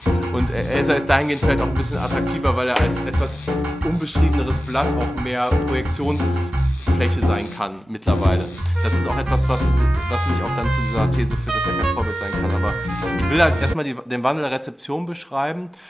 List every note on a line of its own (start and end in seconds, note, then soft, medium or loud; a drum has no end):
0.06 0.34 F2 loud
0.06 0.30 C4 medium
0.06 0.30 F4 medium
0.06 0.30 A#4 medium
0.06 bombo low medium
0.06 bombo rim medium
0.06 high conga medium
0.06 high timbale medium
0.06 low timbale medium
0.06 short guiro medium
0.22 bombo rim medium
0.22 high timbale medium
0.22 short guiro medium
0.39 0.95 A#1 medium
0.39 bombo low medium
0.39 bombo rim medium
0.39 high timbale medium
0.39 long guiro medium
0.57 high conga medium
0.73 0.97 C#4 medium
0.73 0.98 F4 medium
0.73 0.98 A#4 medium
0.73 bombo rim medium
0.73 high conga medium
0.73 high timbale medium
0.73 short guiro medium
0.90 bombo rim medium
0.90 high timbale medium
0.90 short guiro medium
1.07 1.22 F2 medium
1.07 bombo rim medium
1.07 high timbale medium
1.07 long guiro medium
1.42 1.70 A#1 loud
1.42 1.66 C#4 medium
1.42 1.66 F4 medium
1.42 1.67 A#4 medium
1.42 bombo low medium
1.42 bombo rim medium
1.42 high conga medium
1.42 high timbale medium
1.42 low timbale medium
1.42 short guiro medium
1.59 bombo rim medium
1.59 high timbale medium
1.59 short guiro medium
1.75 2.31 A#1 medium
1.75 bombo low medium
1.75 bombo rim medium
1.75 high timbale medium
1.75 long guiro medium
1.93 high conga medium
2.10 2.34 C#4 medium
2.10 2.35 F4 medium
2.10 2.35 C5 medium
2.10 bombo rim medium
2.10 high conga medium
2.10 high timbale medium
2.10 short guiro medium
2.27 bombo rim medium
2.27 high timbale medium
2.27 short guiro medium
2.44 2.58 F2 medium
2.44 bombo rim medium
2.44 high timbale medium
2.44 long guiro medium
2.78 3.06 A#1 medium
2.78 3.03 C#4 medium
2.78 3.03 F4 medium
2.78 3.03 A#4 medium
2.78 bombo low medium
2.78 bombo rim medium
2.78 high conga medium
2.78 high timbale medium
2.78 short guiro medium
2.95 bombo rim medium
2.95 high timbale medium
2.95 short guiro medium
3.13 3.68 D2 medium
3.13 bombo low medium
3.13 bombo rim medium
3.13 high timbale medium
3.13 long guiro medium
3.47 3.71 D4 medium
3.47 3.71 F#4 medium
3.47 3.71 A4 medium
3.47 bombo rim medium
3.47 high conga medium
3.47 high timbale medium
3.47 short guiro medium
3.64 bombo rim medium
3.64 high timbale medium
3.64 short guiro medium
3.81 3.95 A1 medium
3.81 bombo rim medium
3.81 high timbale medium
3.81 long guiro medium
4.15 4.43 D2 medium
4.15 4.39 D4 medium
4.15 4.39 F#4 medium
4.15 4.40 G#4 medium
4.15 bombo low medium
4.15 bombo rim medium
4.15 high conga medium
4.15 high timbale medium
4.15 low timbale medium
4.15 short guiro medium
4.32 bombo rim medium
4.32 high timbale medium
4.32 short guiro medium
4.49 5.04 D2 loud
4.49 bombo low medium
4.49 bombo rim medium
4.49 high timbale medium
4.49 long guiro medium
4.82 5.07 D4 medium
4.82 5.07 F#4 medium
4.82 5.07 A4 medium
4.82 bombo rim medium
4.82 high conga medium
4.82 high timbale medium
4.82 short guiro medium
5.00 bombo rim medium
5.00 high timbale medium
5.00 short guiro medium
5.16 5.31 A1 medium
5.16 bombo rim medium
5.16 high timbale medium
5.16 long guiro medium
5.50 5.79 D2 medium
5.50 5.75 D4 medium
5.50 5.75 F#4 medium
5.50 5.75 A4 medium
5.50 bombo low medium
5.50 bombo rim medium
5.50 high conga medium
5.50 high timbale medium
5.50 short guiro medium
5.67 bombo rim medium
5.67 high timbale medium
5.67 short guiro medium
5.85 6.40 F2 medium
5.85 bombo low medium
5.85 bombo rim medium
5.85 high timbale medium
5.85 long guiro medium
6.02 high conga medium
6.18 6.43 C4 medium
6.18 6.43 F4 medium
6.18 6.44 G#4 medium
6.18 bombo rim medium
6.18 high conga medium
6.18 high timbale medium
6.18 short guiro medium
6.36 bombo rim medium
6.36 high timbale medium
6.36 short guiro medium
6.52 6.67 C2 medium
6.52 bombo rim medium
6.52 high timbale medium
6.52 long guiro medium
6.86 7.15 F2 medium
6.86 7.11 C4 medium
6.86 7.11 F4 medium
6.86 7.11 G#4 medium
6.86 bombo low medium
6.86 bombo rim medium
6.86 high conga medium
6.86 high timbale medium
6.86 low timbale medium
6.86 short guiro medium
7.03 bombo rim medium
7.03 high timbale medium
7.03 short guiro medium
7.21 7.34 F2 medium
7.21 7.33 C4 medium
7.21 7.33 F4 medium
7.21 7.33 G#4 medium
7.21 bombo low medium
7.21 high conga medium
7.21 high timbale medium
7.21 long guiro medium
8.06 8.20 F2 medium
8.06 8.18 C4 medium
8.06 8.18 F4 medium
8.06 8.18 G#4 medium
8.06 bombo low loud
8.06 high conga medium
8.06 high timbale medium
8.06 long guiro medium
8.23 8.37 F2 medium
8.23 8.35 C4 medium
8.23 8.35 F4 medium
8.23 8.35 G#4 medium
8.23 bombo low loud
8.23 high conga loud
8.23 high timbale medium
8.23 long guiro medium
8.58 8.99 F2 medium
8.58 high timbale medium
8.58 long guiro medium
8.76 9.07 A#4 medium
8.92 9.16 C4 medium
8.92 9.16 F4 medium
8.92 9.16 G#4 medium
8.92 high conga medium
8.92 high timbale medium
8.92 short guiro medium
9.09 9.23 C2 medium
9.09 9.18 G#4 medium
9.09 high timbale medium
9.09 short guiro medium
9.26 9.54 C2 medium
9.26 9.34 G4 medium
9.26 high timbale medium
9.26 long guiro medium
9.43 9.75 F4 medium
9.60 9.88 C2 medium
9.60 9.84 C4 medium
9.60 9.85 F4 medium
9.60 9.85 G#4 medium
9.60 high conga medium
9.60 high timbale medium
9.60 low timbale medium
9.60 short guiro medium
9.77 9.98 D#4 medium
9.77 high timbale medium
9.77 short guiro medium
9.94 10.35 F2 medium
9.94 10.12 F4 medium
9.94 high timbale medium
9.94 long guiro medium
10.13 10.44 G#4 medium
10.28 10.53 C4 medium
10.28 10.53 F4 medium
10.28 10.53 G#4 medium
10.28 high conga medium
10.28 high timbale medium
10.28 short guiro medium
10.46 10.59 C2 medium
10.46 10.63 G#4 medium
10.46 high timbale medium
10.46 short guiro medium
10.62 10.90 C2 medium
10.62 11.11 C5 medium
10.62 high timbale medium
10.62 long guiro medium
10.96 11.24 C2 medium
10.96 11.21 C4 medium
10.96 11.21 F4 medium
10.96 11.21 G#4 medium
10.96 high conga medium
10.96 high timbale medium
10.96 short guiro medium
11.14 high timbale medium
11.14 short guiro medium
11.30 11.71 A#1 medium
11.30 high timbale medium
11.30 long guiro medium
11.49 11.80 D#5 loud
11.64 11.89 C#4 medium
11.64 11.89 F4 medium
11.64 11.90 A#4 medium
11.64 high conga medium
11.64 high timbale medium
11.64 short guiro medium
11.82 11.96 F2 medium
11.82 11.91 C#5 loud
11.82 high timbale medium
11.82 short guiro medium
11.99 12.26 F2 medium
11.99 high timbale medium
11.99 long guiro medium
12.03 12.42 A#4 medium
12.33 12.61 F2 medium
12.33 12.57 C#4 medium
12.33 12.57 F4 medium
12.33 12.57 A#4 medium
12.33 high conga medium
12.33 high timbale medium
12.33 low timbale medium
12.33 short guiro medium
12.45 12.55 C5 medium
12.50 12.86 A#4 medium
12.50 high timbale medium
12.50 short guiro medium
12.67 13.08 A#1 medium
12.67 high timbale medium
12.67 long guiro medium
12.85 13.02 G#4 medium
12.85 high conga medium
13.01 13.25 C#4 medium
13.01 13.26 F4 medium
13.01 13.26 A#4 medium
13.01 high conga medium
13.01 high timbale medium
13.01 short guiro medium
13.06 13.20 G4 medium
13.14 high conga medium
13.19 13.33 F2 medium
13.19 13.54 F4 medium
13.19 high timbale medium
13.19 short guiro medium
13.35 13.63 F2 medium
13.35 low conga medium
13.35 high timbale medium
13.35 long guiro medium
13.47 low conga medium
13.52 13.74 A#4 medium
13.59 low conga medium
13.69 13.74 F2 medium
13.69 13.74 C#4 medium
13.69 13.74 F4 medium
13.69 13.74 A#4 medium
13.69 high timbale medium
13.69 low timbale medium
13.69 short guiro medium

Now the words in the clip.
Und äh, Elsa ist dahingehend vielleicht auch ein bisschen attraktiver, weil er als etwas unbeschriebeneres Blatt auch mehr Projektions Fläche sein kann mittlerweile. Das ist auch etwas, was, was mich auch dann zu dieser These führt, dass er kein Vorbild sein kann. Aber ich will halt erstmal die, den Wandel der Rezeption beschreiben.